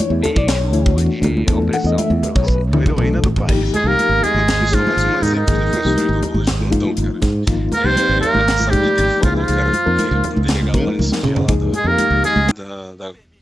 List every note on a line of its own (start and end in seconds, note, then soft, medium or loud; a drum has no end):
0.00 0.12 E3 medium
0.00 0.12 A3 medium
0.00 0.12 D4 medium
0.00 0.11 E4 medium
0.00 0.12 C#5 medium
0.00 high conga medium
0.10 0.21 E2 medium
0.10 0.24 E4 medium
0.23 0.36 A4 medium
0.23 closed hi-hat medium
0.23 low conga medium
0.36 0.72 B1 loud
0.36 0.49 D5 loud
0.36 kick medium
0.48 0.95 C#5 medium
0.48 snare loud
0.48 closed hi-hat medium
0.72 0.97 D2 loud
0.72 0.89 E3 medium
0.72 0.89 A3 medium
0.72 0.89 D4 medium
0.72 0.89 E4 medium
0.72 closed hi-hat medium
0.86 kick medium
0.97 1.08 E2 loud
0.97 1.30 E3 medium
0.97 1.30 A3 medium
0.97 1.30 D4 medium
0.97 1.30 F#4 medium
0.97 closed hi-hat medium
1.22 1.43 D2 medium
1.22 closed hi-hat medium
1.22 high conga medium
1.22 low conga medium
1.37 high conga medium
1.47 1.68 E2 loud
1.47 2.11 E3 medium
1.47 2.11 A3 medium
1.47 2.11 D4 medium
1.47 2.11 A4 medium
1.47 kick loud
1.47 closed hi-hat medium
1.62 high conga medium
1.73 1.86 F#5 medium
1.73 closed hi-hat medium
1.84 1.95 E2 medium
1.84 1.99 D#5 medium
1.98 2.34 E5 loud
1.98 closed hi-hat medium
1.98 high conga medium
2.10 2.21 E2 medium
2.10 high conga medium
2.23 closed hi-hat medium
2.23 low conga medium
2.35 2.71 B1 medium
2.35 2.48 C#5 medium
2.35 kick medium
2.46 2.62 B4 medium
2.46 kick medium
2.71 2.96 D2 medium
2.71 2.89 E3 medium
2.71 2.90 A3 medium
2.71 2.90 D4 medium
2.71 2.90 E4 medium
2.71 mid tom medium
2.86 kick medium
2.86 low conga medium
2.96 3.20 B1 medium
2.96 3.30 E3 medium
2.96 3.30 A3 medium
2.96 3.30 D4 medium
2.96 3.30 A4 medium
2.96 mid tom medium
3.13 high conga soft
3.24 3.46 A1 medium
3.24 kick loud
3.24 low conga medium
3.36 kick medium
3.36 low conga medium
3.48 3.68 G#1 medium
3.48 3.72 F3 medium
3.48 3.72 A#3 medium
3.48 3.72 D#4 medium
3.48 3.72 G4 medium
3.48 kick loud
3.48 crash medium
3.74 3.88 G#3 medium
3.74 3.89 G#4 medium
3.74 closed hi-hat medium
3.74 high conga medium
3.74 low conga medium
3.84 3.95 C2 medium
3.84 4.42 F3 medium
3.84 4.41 A#3 medium
3.84 4.25 A#3 medium
3.84 4.41 D#4 medium
3.84 4.42 G4 medium
3.84 4.25 A#4 loud
3.99 closed hi-hat medium
3.99 high conga medium
4.09 4.20 G#1 medium
4.23 4.75 G#3 medium
4.23 4.76 G#4 loud
4.23 closed hi-hat medium
4.23 low conga medium
4.34 4.75 G#1 medium
4.34 high conga medium
4.48 snare loud
4.48 closed hi-hat medium
4.48 low conga medium
4.62 high conga medium
4.72 4.84 G#2 medium
4.72 5.20 F3 medium
4.72 5.25 F3 medium
4.72 5.20 A#3 medium
4.72 5.20 D#4 medium
4.72 5.24 F4 medium
4.72 5.20 G#4 medium
4.72 kick medium
4.72 closed hi-hat medium
4.87 high conga medium
4.97 5.08 G#1 medium
4.97 closed hi-hat medium
5.22 5.43 G#2 medium
5.22 5.35 D#3 medium
5.22 5.35 D#4 medium
5.22 closed hi-hat medium
5.22 low conga medium
5.35 6.32 D#3 medium
5.35 6.32 D#4 medium
5.47 5.68 G#1 medium
5.47 5.71 F3 medium
5.47 5.71 A#3 medium
5.47 5.71 D#4 medium
5.47 5.72 G#4 medium
5.47 kick medium
5.47 closed hi-hat medium
5.73 closed hi-hat medium
5.73 high conga medium
5.73 low conga medium
5.85 5.95 C2 medium
5.85 6.41 F3 medium
5.85 6.41 A#3 medium
5.85 6.41 D#4 medium
5.85 6.41 G4 medium
5.97 closed hi-hat medium
5.97 high conga medium
6.09 6.20 G#1 medium
6.23 closed hi-hat medium
6.23 low conga medium
6.34 6.74 G#1 medium
6.34 high conga medium
6.47 snare loud
6.47 closed hi-hat medium
6.47 low conga medium
6.60 high conga medium
6.71 6.83 G#2 medium
6.71 7.20 F3 medium
6.71 7.20 A#3 medium
6.71 7.20 D#4 medium
6.71 7.20 F4 medium
6.71 kick medium
6.71 closed hi-hat medium
6.84 high conga medium
6.97 7.08 G#1 medium
6.97 closed hi-hat medium
7.22 7.43 G#2 medium
7.22 kick medium
7.22 snare soft
7.22 closed hi-hat medium
7.22 low conga medium
7.47 7.68 G#1 medium
7.47 7.71 F3 medium
7.47 7.71 A#3 medium
7.47 7.71 D#4 medium
7.47 7.71 F4 medium
7.47 kick loud
7.47 closed hi-hat medium
7.72 7.89 A#3 medium
7.72 7.87 A#4 medium
7.72 closed hi-hat medium
7.72 high conga medium
7.72 low conga medium
7.84 7.95 C2 medium
7.84 8.40 F3 medium
7.84 8.40 A#3 medium
7.84 8.23 C4 medium
7.84 8.40 D#4 medium
7.84 8.40 G4 medium
7.84 8.20 C5 loud
7.97 closed hi-hat medium
7.97 high conga medium
8.09 8.20 G#1 medium
8.21 8.74 A#3 medium
8.21 8.71 A#4 medium
8.21 closed hi-hat medium
8.21 low conga medium
8.34 8.74 G#1 medium
8.34 high conga medium
8.48 snare loud
8.48 closed hi-hat medium
8.48 low conga medium
8.60 high conga medium
8.70 8.83 G#2 medium
8.70 9.20 F3 medium
8.70 9.22 G3 medium
8.70 9.20 A#3 medium
8.70 9.20 D#4 medium
8.70 9.21 G4 medium
8.70 9.20 G4 medium
8.70 kick medium
8.70 closed hi-hat medium
8.84 high conga medium
8.98 9.09 G#1 medium
8.98 closed hi-hat medium
9.22 9.43 C#2 medium
9.22 9.73 F3 medium
9.22 9.33 F3 medium
9.22 9.73 A#3 medium
9.22 9.73 D#4 medium
9.22 9.35 F4 medium
9.22 9.73 G#4 medium
9.22 kick medium
9.22 closed hi-hat medium
9.22 low conga medium
9.34 10.31 F3 medium
9.34 10.32 F4 medium
9.48 9.69 C#2 medium
9.48 closed hi-hat medium
9.73 closed hi-hat medium
9.73 high conga medium
9.86 9.96 F2 medium
9.86 10.41 F3 medium
9.86 10.41 A#3 medium
9.86 10.41 D#4 medium
9.86 10.41 A#4 medium
9.99 closed hi-hat medium
9.99 high conga medium
10.11 10.21 C#2 medium
10.24 closed hi-hat medium
10.24 low conga medium
10.36 10.75 C#2 medium
10.36 high conga medium
10.48 snare loud
10.48 closed hi-hat medium
10.48 low conga medium
10.63 high conga medium
10.74 10.84 C#3 medium
10.74 11.21 F3 medium
10.74 11.21 A#3 medium
10.74 11.21 D#4 medium
10.74 11.21 A#4 medium
10.74 kick medium
10.74 closed hi-hat medium
10.87 high conga medium
10.99 11.09 C#2 medium
10.99 high tom medium
10.99 high conga soft
11.12 snare medium
11.12 high conga medium
11.23 11.43 C#3 medium
11.23 mid tom medium
11.23 low conga medium
11.36 floor tom medium
11.36 low conga medium
11.48 11.68 C#2 medium
11.48 11.72 F3 medium
11.48 11.72 A#3 medium
11.48 11.73 D#4 medium
11.48 11.72 G#4 medium
11.48 kick loud
11.48 closed hi-hat medium
11.73 11.89 G#4 medium
11.73 closed hi-hat medium
11.73 high conga medium
11.78 11.90 G#3 medium
11.84 11.95 F2 medium
11.84 12.41 F3 medium
11.84 12.41 A#3 medium
11.84 12.42 D#4 medium
11.84 12.42 G4 medium
11.84 12.24 A#4 medium
11.89 12.25 A#3 medium
11.98 closed hi-hat medium
11.98 high conga medium
12.10 12.21 C#2 medium
12.24 12.51 G#3 medium
12.24 12.51 G#4 medium
12.24 closed hi-hat medium
12.24 low conga medium
12.36 12.51 C#2 medium
12.36 high conga medium
12.48 low conga medium